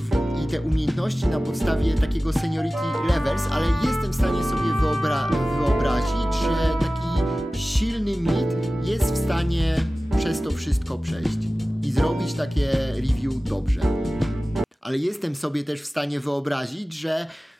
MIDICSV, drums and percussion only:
0, 0, Header, 1, 2, 480
1, 0, Start_track
1, 0, Tempo, 740741
1, 82, Time_signature, 4, 2, 24, 8
1, 9486, End_track
2, 0, Start_track
2, 0, Title_t, "Drums"
2, 81, Note_on_c, 9, 42, 100
2, 84, Note_on_c, 9, 36, 110
2, 146, Note_off_c, 9, 42, 0
2, 149, Note_off_c, 9, 36, 0
2, 317, Note_on_c, 9, 42, 59
2, 382, Note_off_c, 9, 42, 0
2, 464, Note_on_c, 9, 36, 73
2, 467, Note_on_c, 9, 42, 44
2, 529, Note_off_c, 9, 36, 0
2, 531, Note_off_c, 9, 42, 0
2, 567, Note_on_c, 9, 42, 78
2, 572, Note_on_c, 9, 38, 95
2, 632, Note_off_c, 9, 42, 0
2, 637, Note_off_c, 9, 38, 0
2, 800, Note_on_c, 9, 42, 68
2, 802, Note_on_c, 9, 36, 93
2, 865, Note_off_c, 9, 42, 0
2, 867, Note_off_c, 9, 36, 0
2, 941, Note_on_c, 9, 42, 51
2, 1006, Note_off_c, 9, 42, 0
2, 1039, Note_on_c, 9, 42, 71
2, 1103, Note_off_c, 9, 42, 0
2, 1184, Note_on_c, 9, 36, 76
2, 1249, Note_off_c, 9, 36, 0
2, 1273, Note_on_c, 9, 42, 66
2, 1284, Note_on_c, 9, 36, 88
2, 1338, Note_off_c, 9, 42, 0
2, 1349, Note_off_c, 9, 36, 0
2, 1423, Note_on_c, 9, 42, 52
2, 1488, Note_off_c, 9, 42, 0
2, 1525, Note_on_c, 9, 42, 84
2, 1528, Note_on_c, 9, 38, 106
2, 1590, Note_off_c, 9, 42, 0
2, 1593, Note_off_c, 9, 38, 0
2, 1753, Note_on_c, 9, 42, 65
2, 1817, Note_off_c, 9, 42, 0
2, 1901, Note_on_c, 9, 42, 54
2, 1966, Note_off_c, 9, 42, 0
2, 1999, Note_on_c, 9, 42, 100
2, 2003, Note_on_c, 9, 36, 119
2, 2064, Note_off_c, 9, 42, 0
2, 2068, Note_off_c, 9, 36, 0
2, 2129, Note_on_c, 9, 42, 31
2, 2194, Note_off_c, 9, 42, 0
2, 2233, Note_on_c, 9, 42, 59
2, 2298, Note_off_c, 9, 42, 0
2, 2381, Note_on_c, 9, 36, 78
2, 2383, Note_on_c, 9, 42, 42
2, 2446, Note_off_c, 9, 36, 0
2, 2448, Note_off_c, 9, 42, 0
2, 2483, Note_on_c, 9, 42, 72
2, 2488, Note_on_c, 9, 38, 94
2, 2548, Note_off_c, 9, 42, 0
2, 2553, Note_off_c, 9, 38, 0
2, 2626, Note_on_c, 9, 42, 36
2, 2690, Note_off_c, 9, 42, 0
2, 2716, Note_on_c, 9, 42, 64
2, 2719, Note_on_c, 9, 36, 90
2, 2781, Note_off_c, 9, 42, 0
2, 2784, Note_off_c, 9, 36, 0
2, 2857, Note_on_c, 9, 42, 52
2, 2922, Note_off_c, 9, 42, 0
2, 2960, Note_on_c, 9, 42, 69
2, 3024, Note_off_c, 9, 42, 0
2, 3102, Note_on_c, 9, 36, 71
2, 3104, Note_on_c, 9, 42, 33
2, 3166, Note_off_c, 9, 36, 0
2, 3169, Note_off_c, 9, 42, 0
2, 3192, Note_on_c, 9, 42, 67
2, 3257, Note_off_c, 9, 42, 0
2, 3342, Note_on_c, 9, 42, 49
2, 3407, Note_off_c, 9, 42, 0
2, 3449, Note_on_c, 9, 42, 80
2, 3452, Note_on_c, 9, 38, 109
2, 3514, Note_off_c, 9, 42, 0
2, 3517, Note_off_c, 9, 38, 0
2, 3670, Note_on_c, 9, 42, 68
2, 3681, Note_on_c, 9, 36, 100
2, 3734, Note_off_c, 9, 42, 0
2, 3746, Note_off_c, 9, 36, 0
2, 3822, Note_on_c, 9, 42, 55
2, 3886, Note_off_c, 9, 42, 0
2, 3920, Note_on_c, 9, 42, 92
2, 3985, Note_off_c, 9, 42, 0
2, 4158, Note_on_c, 9, 42, 59
2, 4222, Note_off_c, 9, 42, 0
2, 4303, Note_on_c, 9, 36, 71
2, 4308, Note_on_c, 9, 42, 42
2, 4368, Note_off_c, 9, 36, 0
2, 4372, Note_off_c, 9, 42, 0
2, 4410, Note_on_c, 9, 42, 74
2, 4415, Note_on_c, 9, 38, 93
2, 4474, Note_off_c, 9, 42, 0
2, 4479, Note_off_c, 9, 38, 0
2, 4552, Note_on_c, 9, 42, 36
2, 4617, Note_off_c, 9, 42, 0
2, 4642, Note_on_c, 9, 36, 85
2, 4642, Note_on_c, 9, 42, 74
2, 4707, Note_off_c, 9, 36, 0
2, 4707, Note_off_c, 9, 42, 0
2, 4781, Note_on_c, 9, 42, 47
2, 4845, Note_off_c, 9, 42, 0
2, 4884, Note_on_c, 9, 42, 74
2, 4949, Note_off_c, 9, 42, 0
2, 5024, Note_on_c, 9, 36, 78
2, 5028, Note_on_c, 9, 42, 32
2, 5089, Note_off_c, 9, 36, 0
2, 5092, Note_off_c, 9, 42, 0
2, 5117, Note_on_c, 9, 42, 73
2, 5182, Note_off_c, 9, 42, 0
2, 5269, Note_on_c, 9, 42, 48
2, 5333, Note_off_c, 9, 42, 0
2, 5367, Note_on_c, 9, 42, 89
2, 5370, Note_on_c, 9, 38, 101
2, 5432, Note_off_c, 9, 42, 0
2, 5435, Note_off_c, 9, 38, 0
2, 5593, Note_on_c, 9, 42, 67
2, 5657, Note_off_c, 9, 42, 0
2, 5743, Note_on_c, 9, 42, 51
2, 5808, Note_off_c, 9, 42, 0
2, 5840, Note_on_c, 9, 42, 103
2, 5843, Note_on_c, 9, 36, 111
2, 5845, Note_on_c, 9, 82, 59
2, 5905, Note_off_c, 9, 42, 0
2, 5908, Note_off_c, 9, 36, 0
2, 5909, Note_off_c, 9, 82, 0
2, 5975, Note_on_c, 9, 42, 34
2, 5975, Note_on_c, 9, 82, 45
2, 6040, Note_off_c, 9, 42, 0
2, 6040, Note_off_c, 9, 82, 0
2, 6076, Note_on_c, 9, 42, 59
2, 6086, Note_on_c, 9, 63, 41
2, 6086, Note_on_c, 9, 82, 40
2, 6140, Note_off_c, 9, 42, 0
2, 6151, Note_off_c, 9, 63, 0
2, 6151, Note_off_c, 9, 82, 0
2, 6221, Note_on_c, 9, 82, 41
2, 6224, Note_on_c, 9, 36, 71
2, 6228, Note_on_c, 9, 42, 39
2, 6285, Note_off_c, 9, 82, 0
2, 6289, Note_off_c, 9, 36, 0
2, 6292, Note_off_c, 9, 42, 0
2, 6316, Note_on_c, 9, 82, 58
2, 6329, Note_on_c, 9, 42, 88
2, 6334, Note_on_c, 9, 38, 100
2, 6381, Note_off_c, 9, 82, 0
2, 6394, Note_off_c, 9, 42, 0
2, 6399, Note_off_c, 9, 38, 0
2, 6454, Note_on_c, 9, 82, 42
2, 6519, Note_off_c, 9, 82, 0
2, 6561, Note_on_c, 9, 42, 68
2, 6562, Note_on_c, 9, 36, 92
2, 6565, Note_on_c, 9, 64, 60
2, 6565, Note_on_c, 9, 82, 45
2, 6626, Note_off_c, 9, 42, 0
2, 6627, Note_off_c, 9, 36, 0
2, 6630, Note_off_c, 9, 64, 0
2, 6630, Note_off_c, 9, 82, 0
2, 6699, Note_on_c, 9, 82, 43
2, 6701, Note_on_c, 9, 42, 54
2, 6764, Note_off_c, 9, 82, 0
2, 6766, Note_off_c, 9, 42, 0
2, 6803, Note_on_c, 9, 42, 75
2, 6803, Note_on_c, 9, 82, 47
2, 6867, Note_off_c, 9, 42, 0
2, 6868, Note_off_c, 9, 82, 0
2, 6944, Note_on_c, 9, 36, 82
2, 6945, Note_on_c, 9, 82, 37
2, 6947, Note_on_c, 9, 42, 29
2, 7009, Note_off_c, 9, 36, 0
2, 7009, Note_off_c, 9, 82, 0
2, 7012, Note_off_c, 9, 42, 0
2, 7036, Note_on_c, 9, 42, 65
2, 7046, Note_on_c, 9, 82, 40
2, 7101, Note_off_c, 9, 42, 0
2, 7111, Note_off_c, 9, 82, 0
2, 7178, Note_on_c, 9, 63, 74
2, 7178, Note_on_c, 9, 82, 50
2, 7186, Note_on_c, 9, 42, 50
2, 7243, Note_off_c, 9, 63, 0
2, 7243, Note_off_c, 9, 82, 0
2, 7250, Note_off_c, 9, 42, 0
2, 7284, Note_on_c, 9, 63, 35
2, 7284, Note_on_c, 9, 64, 52
2, 7284, Note_on_c, 9, 82, 50
2, 7290, Note_on_c, 9, 42, 89
2, 7293, Note_on_c, 9, 38, 95
2, 7349, Note_off_c, 9, 63, 0
2, 7349, Note_off_c, 9, 64, 0
2, 7349, Note_off_c, 9, 82, 0
2, 7355, Note_off_c, 9, 42, 0
2, 7358, Note_off_c, 9, 38, 0
2, 7422, Note_on_c, 9, 42, 33
2, 7425, Note_on_c, 9, 63, 52
2, 7425, Note_on_c, 9, 82, 36
2, 7487, Note_off_c, 9, 42, 0
2, 7490, Note_off_c, 9, 63, 0
2, 7490, Note_off_c, 9, 82, 0
2, 7513, Note_on_c, 9, 42, 69
2, 7524, Note_on_c, 9, 64, 52
2, 7524, Note_on_c, 9, 82, 39
2, 7578, Note_off_c, 9, 42, 0
2, 7588, Note_off_c, 9, 64, 0
2, 7588, Note_off_c, 9, 82, 0
2, 7661, Note_on_c, 9, 82, 41
2, 7667, Note_on_c, 9, 42, 55
2, 7726, Note_off_c, 9, 82, 0
2, 7732, Note_off_c, 9, 42, 0
2, 7762, Note_on_c, 9, 42, 94
2, 7764, Note_on_c, 9, 36, 119
2, 7764, Note_on_c, 9, 82, 55
2, 7827, Note_off_c, 9, 42, 0
2, 7828, Note_off_c, 9, 82, 0
2, 7829, Note_off_c, 9, 36, 0
2, 7895, Note_on_c, 9, 82, 41
2, 7960, Note_off_c, 9, 82, 0
2, 7996, Note_on_c, 9, 42, 65
2, 8008, Note_on_c, 9, 63, 42
2, 8008, Note_on_c, 9, 82, 45
2, 8061, Note_off_c, 9, 42, 0
2, 8073, Note_off_c, 9, 63, 0
2, 8073, Note_off_c, 9, 82, 0
2, 8144, Note_on_c, 9, 36, 77
2, 8147, Note_on_c, 9, 82, 39
2, 8148, Note_on_c, 9, 42, 38
2, 8209, Note_off_c, 9, 36, 0
2, 8212, Note_off_c, 9, 82, 0
2, 8213, Note_off_c, 9, 42, 0
2, 8246, Note_on_c, 9, 82, 57
2, 8247, Note_on_c, 9, 42, 73
2, 8252, Note_on_c, 9, 38, 101
2, 8311, Note_off_c, 9, 82, 0
2, 8312, Note_off_c, 9, 42, 0
2, 8317, Note_off_c, 9, 38, 0
2, 8383, Note_on_c, 9, 82, 46
2, 8448, Note_off_c, 9, 82, 0
2, 8480, Note_on_c, 9, 42, 69
2, 8482, Note_on_c, 9, 36, 91
2, 8494, Note_on_c, 9, 64, 58
2, 8494, Note_on_c, 9, 82, 46
2, 8545, Note_off_c, 9, 42, 0
2, 8546, Note_off_c, 9, 36, 0
2, 8558, Note_off_c, 9, 64, 0
2, 8558, Note_off_c, 9, 82, 0
2, 8622, Note_on_c, 9, 42, 52
2, 8623, Note_on_c, 9, 82, 46
2, 8687, Note_off_c, 9, 42, 0
2, 8688, Note_off_c, 9, 82, 0
2, 8723, Note_on_c, 9, 42, 70
2, 8725, Note_on_c, 9, 82, 53
2, 8788, Note_off_c, 9, 42, 0
2, 8790, Note_off_c, 9, 82, 0
2, 8865, Note_on_c, 9, 36, 85
2, 8867, Note_on_c, 9, 82, 41
2, 8868, Note_on_c, 9, 42, 34
2, 8929, Note_off_c, 9, 36, 0
2, 8932, Note_off_c, 9, 82, 0
2, 8933, Note_off_c, 9, 42, 0
2, 8955, Note_on_c, 9, 42, 63
2, 8964, Note_on_c, 9, 36, 93
2, 8966, Note_on_c, 9, 82, 43
2, 9020, Note_off_c, 9, 42, 0
2, 9029, Note_off_c, 9, 36, 0
2, 9031, Note_off_c, 9, 82, 0
2, 9102, Note_on_c, 9, 63, 67
2, 9102, Note_on_c, 9, 82, 51
2, 9107, Note_on_c, 9, 42, 50
2, 9167, Note_off_c, 9, 63, 0
2, 9167, Note_off_c, 9, 82, 0
2, 9172, Note_off_c, 9, 42, 0
2, 9206, Note_on_c, 9, 63, 36
2, 9206, Note_on_c, 9, 64, 54
2, 9206, Note_on_c, 9, 82, 51
2, 9210, Note_on_c, 9, 42, 86
2, 9213, Note_on_c, 9, 38, 108
2, 9271, Note_off_c, 9, 63, 0
2, 9271, Note_off_c, 9, 64, 0
2, 9271, Note_off_c, 9, 82, 0
2, 9275, Note_off_c, 9, 42, 0
2, 9278, Note_off_c, 9, 38, 0
2, 9351, Note_on_c, 9, 63, 46
2, 9351, Note_on_c, 9, 82, 34
2, 9416, Note_off_c, 9, 63, 0
2, 9416, Note_off_c, 9, 82, 0
2, 9434, Note_on_c, 9, 42, 68
2, 9447, Note_on_c, 9, 64, 47
2, 9447, Note_on_c, 9, 82, 32
2, 9486, Note_off_c, 9, 42, 0
2, 9486, Note_off_c, 9, 64, 0
2, 9486, Note_off_c, 9, 82, 0
2, 9486, End_track
0, 0, End_of_file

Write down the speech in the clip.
i te umiejętności na podstawie takiego seniority levels, ale jestem w stanie sobie wyobra wyobrazić, że taki silny mit jest w stanie przez to wszystko przejść i zrobić takie review dobrze ale jestem sobie też w stanie wyobrazić, że